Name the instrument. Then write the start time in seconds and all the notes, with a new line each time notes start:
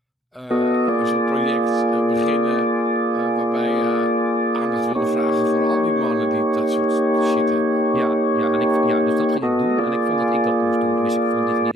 tonewheel organ
0.51 B3 F#4 A4 D#5
0.87 A#3 F4 G#4 D5
4.95 A#3 D#4 G4 C#5
9.42 B3 F#4 A4 D#5
9.77 A#3 F4 G#4 D5